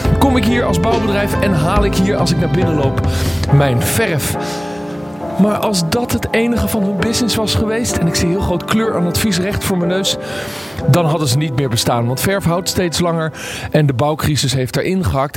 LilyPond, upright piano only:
<<
  \new Staff \with { instrumentName = "Upright piano" } { \time 4/4 \key c \major \tempo 4 = 66 << { r1 | r2. r16 <d'' aes''>16 <b' e''>16 <aes' d''>16~ | <aes' d''>16 r4 r16 a''8 g''8 e''8 d''16 c''16 d''8 | r1 | } \\ { <g c' e' a'>4 <g c' e' g'>4 <g c' e' a'>4 <g c' e' b'>4 | <f d' aes'>4 <f d' aes'>4 <f d' e'>4 r4 | <g d' a'>4 <g d' f'>4 <g d' a'>4 <g d' a'>4 | <e c' b'>1 | } >> }
  \new Staff \with { instrumentName = "Upright piano" } { \clef bass \time 4/4 \key c \major g,4. r2 r8 | <f,, f,>1 | <g,, g,>1 | c,1 | }
>>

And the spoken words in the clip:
kom ik hier als bouwbedrijf en haal ik hier, als ik naar binnen loop, mijn verf. Maar als dat het enige van hun business was geweest... en ik zie heel groot kleur aan advies recht voor mijn neus... dan hadden ze niet meer bestaan. Want verf houdt steeds langer en de bouwcrisis heeft erin gehakt.